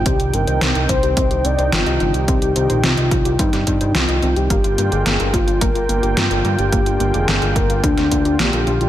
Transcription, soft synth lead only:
X:1
M:4/4
L:1/16
Q:1/4=108
K:Cm
V:1 name="Soft synth lead"
G2 B4 c4 d2 F3 G | G4 F4 E4 F3 G- | G3 A3 F2 B4 F3 G- | G3 A3 B2 D4 G4 |]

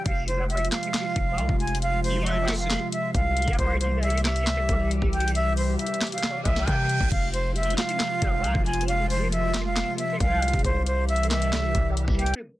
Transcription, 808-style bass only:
X:1
M:4/4
L:1/16
Q:1/4=136
K:Fm
V:1 name="808-style bass" clef=bass
F,,,6 z4 F,,,2 C,, F,,,3- | F,,,8- F,,, z3 C,,3 F,,, | C,,8 D,, C,, C,,3 C,,3- | C,,4 z6 C,,2 C,3 C,, |
F,,,6 z4 F,,,2 C,, F,,,3- | F,,,8- F,,, z3 C,,3 F,,, | C,,8 D,, C,, C,,3 C,,3 |]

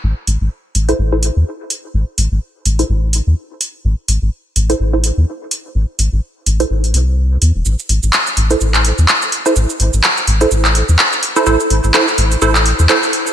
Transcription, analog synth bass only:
X:1
M:4/4
L:1/16
Q:"Swing 16ths" 1/4=126
K:Am
V:1 name="Analog synth bass" clef=bass
A,,, z A,,, A,,, z2 A,,, z A,,,3 E,, z4 | A,,, z A,,, A,,, z2 A,,, z A,,,3 E,, z4 | A,,, z A,,, A,,, z2 A,,, z A,,,3 E,, z4 | A,,, z A,,, A,,, z2 A,,, z A,,,2 C,,4 E,, E,,, |
A,,, z A,,, A,,, z2 A,,, z A,,,3 E,, z4 | A,,, z A,,, A,,, z2 A,,, z A,,,3 E,, z4 | A,,, z A,,, A,,, z2 A,,, z A,,,3 E,, z4 |]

